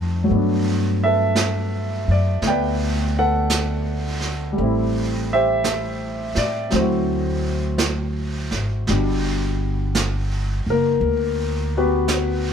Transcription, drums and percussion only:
0.28 brush sweep
1.35 brush sweep, snare, hi-hat pedal
2.42 brush sweep, snare
3.50 brush sweep, snare, hi-hat pedal
4.21 snare
4.57 brush sweep
5.64 brush sweep, snare, hi-hat pedal
6.35 snare
6.70 brush sweep, snare
7.78 brush sweep, snare, hi-hat pedal
8.51 snare
8.87 brush sweep, snare
9.95 brush sweep, snare, hi-hat pedal
11.02 brush sweep
12.08 brush sweep, snare, hi-hat pedal

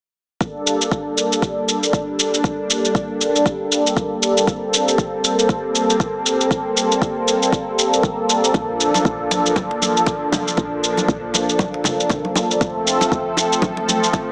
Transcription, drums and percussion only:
0.41 kick, shaker
0.67 shaker
0.81 shaker
0.92 kick, shaker
1.18 shaker
1.32 shaker
1.42 kick, shaker
1.69 shaker
1.83 shaker
1.93 kick, shaker
2.19 shaker
2.34 shaker
2.44 kick, shaker
2.70 shaker
2.85 shaker
2.95 kick, shaker
3.21 shaker
3.36 shaker
3.46 kick, shaker
3.72 shaker
3.87 shaker
3.97 kick, shaker
4.23 shaker
4.37 shaker
4.47 kick, shaker
4.74 shaker
4.88 shaker
4.98 kick, shaker
5.24 shaker
5.39 shaker
5.49 kick, shaker
5.75 shaker
5.90 shaker
6.00 kick, shaker
6.26 shaker
6.41 shaker
6.51 kick, shaker
6.77 shaker
6.92 shaker
7.02 kick, shaker
7.28 shaker
7.43 shaker
7.53 kick, shaker
7.79 shaker
7.93 shaker
8.03 kick, shaker
8.30 shaker
8.44 shaker
8.54 kick, muted conga, shaker
8.81 shaker
8.94 muted conga, high conga, shaker
9.05 kick, shaker
9.31 muted conga, high conga, shaker
9.46 shaker
9.56 kick, high conga, shaker
9.71 muted conga
9.82 high conga, shaker
9.97 shaker
10.06 kick, muted conga, shaker
10.32 high conga, low conga, shaker
10.48 shaker
10.57 kick, muted conga, shaker
10.84 shaker
10.97 muted conga, high conga, shaker
11.08 kick, shaker
11.34 muted conga, high conga, shaker
11.49 shaker
11.59 kick, high conga, shaker
11.74 muted conga
11.84 high conga, low conga, shaker
12.00 shaker
12.09 kick, muted conga, low conga, shaker
12.25 high conga
12.36 high conga, shaker
12.51 shaker
12.61 kick, muted conga, shaker
12.87 shaker
13.01 muted conga, high conga, shaker
13.12 kick, shaker
13.37 muted conga, high conga, shaker
13.53 shaker
13.62 kick, high conga, shaker
13.77 muted conga
13.89 high conga, shaker
14.04 shaker
14.13 kick, muted conga, shaker

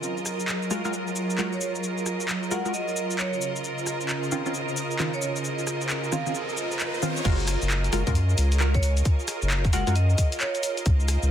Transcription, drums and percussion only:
0.03 shaker
0.17 shaker
0.26 cross-stick, shaker
0.40 shaker
0.48 clap, shaker
0.62 shaker
0.71 cross-stick, shaker
0.85 shaker
0.93 shaker
1.07 shaker
1.16 shaker
1.30 shaker
1.38 clap, shaker
1.53 shaker
1.61 shaker
1.75 shaker
1.83 shaker
1.98 shaker
2.06 cross-stick, shaker
2.20 shaker
2.29 clap, shaker
2.43 shaker
2.51 shaker
2.66 shaker
2.74 shaker
2.88 shaker
2.97 shaker
3.11 shaker
3.19 clap, shaker
3.33 shaker
3.42 shaker
3.56 shaker
3.64 shaker
3.78 shaker
3.87 cross-stick, shaker
4.01 shaker
4.09 clap, shaker
4.23 shaker
4.32 shaker
4.46 shaker
4.54 shaker
4.69 shaker
4.77 shaker
4.91 shaker
4.99 clap, shaker
5.14 shaker
5.22 shaker
5.36 shaker
5.45 shaker
5.59 shaker
5.67 cross-stick, shaker
5.81 shaker
5.90 clap, shaker
6.04 shaker
6.12 cross-stick, shaker
6.26 shaker
6.35 shaker
6.49 shaker
6.57 shaker
6.71 shaker
6.80 clap, shaker
6.94 shaker
7.02 shaker
7.17 shaker
7.25 kick, closed hi-hat, crash, shaker
7.39 shaker
7.48 cross-stick, open hi-hat, shaker
7.62 shaker
7.70 clap, shaker
7.84 closed hi-hat, shaker
7.93 cross-stick, open hi-hat, shaker
8.07 kick, closed hi-hat, shaker
8.15 closed hi-hat, shaker
8.29 shaker
8.38 open hi-hat, shaker
8.52 closed hi-hat, shaker
8.60 clap, shaker
8.74 kick, closed hi-hat, shaker
8.83 open hi-hat, shaker
8.97 closed hi-hat, shaker
9.05 kick, closed hi-hat, shaker
9.20 shaker
9.28 cross-stick, open hi-hat, shaker
9.42 shaker
9.50 clap, shaker
9.65 kick, closed hi-hat, shaker
9.73 open hi-hat, shaker
9.87 closed hi-hat, shaker
9.96 closed hi-hat, shaker
10.10 shaker
10.18 kick, open hi-hat, shaker
10.32 closed hi-hat, shaker
10.41 clap, shaker
10.55 closed hi-hat, shaker
10.63 open hi-hat, shaker
10.77 closed hi-hat, shaker
10.86 kick, closed hi-hat, shaker
11.00 shaker
11.08 cross-stick, open hi-hat, shaker
11.23 shaker

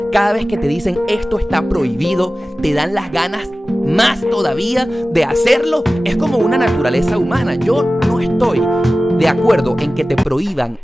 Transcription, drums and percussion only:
5.86 cajon bass, cajon slap
6.26 cajon slap
6.67 cajon bass, cajon slap
6.81 cajon slap
7.08 cajon slap
7.21 cajon slap
7.35 cajon bass
7.61 cajon slap
8.02 cajon bass, cajon slap
8.43 cajon slap
8.84 cajon bass
8.97 cajon slap
9.24 cajon slap
9.37 cajon slap
9.78 cajon slap
10.18 cajon bass, cajon slap

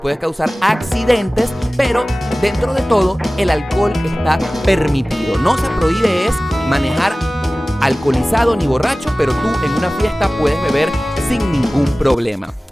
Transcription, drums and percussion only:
0.46 snare
0.69 mid tom
0.80 floor tom
0.92 kick, closed hi-hat
1.15 closed hi-hat
1.38 snare, closed hi-hat
1.62 kick, closed hi-hat
1.73 closed hi-hat
1.84 kick, closed hi-hat
2.08 kick, closed hi-hat
2.20 snare, closed hi-hat
2.31 snare, closed hi-hat
2.43 snare
2.54 kick, closed hi-hat
2.78 kick, closed hi-hat
3.01 kick, closed hi-hat
3.24 snare, closed hi-hat
3.48 kick, closed hi-hat
3.71 kick, closed hi-hat
3.94 kick, closed hi-hat
4.07 closed hi-hat
4.42 snare
4.53 snare
4.64 kick, closed hi-hat
4.88 kick, closed hi-hat
5.10 snare, closed hi-hat
5.34 kick, closed hi-hat
5.58 kick, closed hi-hat
5.81 kick, closed hi-hat
5.93 snare
6.04 snare, closed hi-hat
6.16 snare
6.28 kick, closed hi-hat
6.51 kick, closed hi-hat
6.74 kick, closed hi-hat
6.97 snare, closed hi-hat
7.21 kick, closed hi-hat
7.44 kick, closed hi-hat
7.67 kick, closed hi-hat
7.79 snare
7.90 snare, closed hi-hat
8.02 snare
8.14 kick, closed hi-hat
8.37 kick, closed hi-hat
8.60 kick, closed hi-hat
8.83 snare, closed hi-hat
9.07 kick, closed hi-hat
9.30 kick, closed hi-hat
9.54 kick, closed hi-hat
9.66 snare
9.76 snare, closed hi-hat
9.88 snare
10.00 kick, closed hi-hat
10.23 kick, closed hi-hat
10.46 kick, closed hi-hat
10.69 snare, closed hi-hat
10.93 kick, closed hi-hat
11.16 kick, closed hi-hat
11.40 kick, closed hi-hat
11.52 snare
11.63 snare, closed hi-hat
11.75 snare
11.86 kick, closed hi-hat
12.10 kick, closed hi-hat

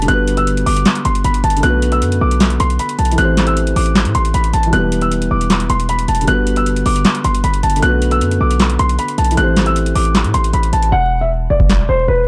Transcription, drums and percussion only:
0.02 closed hi-hat
0.08 closed hi-hat
0.27 closed hi-hat
0.37 closed hi-hat
0.47 closed hi-hat
0.57 closed hi-hat
0.66 open hi-hat
0.76 closed hi-hat
0.85 snare, clap, closed hi-hat
0.95 closed hi-hat
1.05 closed hi-hat
1.15 closed hi-hat
1.24 closed hi-hat
1.34 closed hi-hat
1.44 closed hi-hat
1.50 closed hi-hat
1.57 closed hi-hat
1.63 closed hi-hat
1.82 closed hi-hat
1.92 closed hi-hat
2.02 closed hi-hat
2.12 closed hi-hat
2.31 closed hi-hat
2.40 snare, clap, closed hi-hat
2.50 closed hi-hat
2.60 closed hi-hat
2.70 closed hi-hat
2.79 closed hi-hat
2.89 closed hi-hat
2.99 closed hi-hat
3.05 closed hi-hat
3.11 closed hi-hat
3.18 closed hi-hat
3.37 snare, clap, closed hi-hat
3.47 closed hi-hat
3.57 closed hi-hat
3.67 closed hi-hat
3.76 open hi-hat
3.86 closed hi-hat
3.95 snare, clap, closed hi-hat
4.05 closed hi-hat
4.15 closed hi-hat
4.25 closed hi-hat
4.34 closed hi-hat
4.44 closed hi-hat
4.53 closed hi-hat
4.63 closed hi-hat
4.73 closed hi-hat
4.92 closed hi-hat
5.02 closed hi-hat
5.12 closed hi-hat
5.22 closed hi-hat
5.41 closed hi-hat
5.50 snare, clap, closed hi-hat
5.60 closed hi-hat
5.70 closed hi-hat
5.80 closed hi-hat
5.89 closed hi-hat
5.99 closed hi-hat
6.08 closed hi-hat
6.15 closed hi-hat
6.21 closed hi-hat
6.27 closed hi-hat
6.47 closed hi-hat
6.56 closed hi-hat
6.66 closed hi-hat
6.76 closed hi-hat
6.86 open hi-hat
6.96 closed hi-hat
7.05 snare, clap, closed hi-hat
7.15 closed hi-hat
7.24 closed hi-hat
7.35 closed hi-hat
7.44 closed hi-hat
7.54 closed hi-hat
7.63 closed hi-hat
7.70 closed hi-hat
7.76 closed hi-hat
7.82 closed hi-hat
8.02 closed hi-hat
8.11 closed hi-hat
8.21 closed hi-hat
8.31 closed hi-hat
8.51 closed hi-hat
8.60 snare, clap, closed hi-hat
8.70 closed hi-hat
8.79 closed hi-hat
8.89 closed hi-hat
8.99 closed hi-hat
9.08 closed hi-hat
9.18 closed hi-hat
9.24 closed hi-hat
9.31 closed hi-hat
9.37 closed hi-hat
9.56 snare, clap, closed hi-hat
9.66 closed hi-hat
9.76 closed hi-hat
9.86 closed hi-hat
9.96 open hi-hat
10.05 closed hi-hat
10.15 snare, clap, closed hi-hat
10.24 closed hi-hat
10.34 closed hi-hat
10.44 closed hi-hat
10.53 closed hi-hat
10.63 closed hi-hat
10.73 closed hi-hat
10.82 closed hi-hat
11.60 kick
11.70 snare, clap

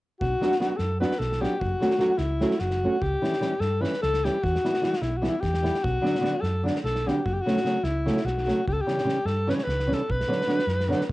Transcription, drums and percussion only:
0.21 kick
0.42 snare
0.52 snare
0.61 snare
0.79 snare
1.02 snare
1.11 snare
1.21 snare
1.32 snare
1.44 snare
1.61 kick
1.82 snare
1.91 snare
2.00 snare
2.18 snare
2.41 snare
2.51 snare
2.59 snare
2.71 snare
3.02 kick
3.24 snare
3.33 snare
3.42 snare
3.61 snare
3.84 snare
3.93 snare
4.03 snare
4.14 snare
4.25 snare
4.44 kick
4.56 snare
4.65 snare
4.74 snare
4.84 snare
4.93 snare
5.02 snare
5.24 snare
5.43 kick, snare
5.54 snare
5.65 snare
5.75 snare
5.84 kick
6.06 snare
6.15 snare
6.25 snare
6.44 snare
6.67 snare
6.75 snare
6.86 snare
6.96 snare
7.08 snare
7.26 kick
7.48 snare
7.57 snare
7.65 snare
7.84 snare
8.07 snare
8.17 snare
8.27 snare
8.38 snare
8.48 snare
8.68 kick
8.88 snare
8.98 snare
9.09 snare
9.27 snare
9.50 snare
9.59 snare
9.69 snare
9.80 snare
9.92 snare
10.10 kick
10.21 snare
10.32 snare
10.41 snare
10.49 snare
10.59 snare
10.69 snare
10.80 snare
10.92 snare
11.01 snare

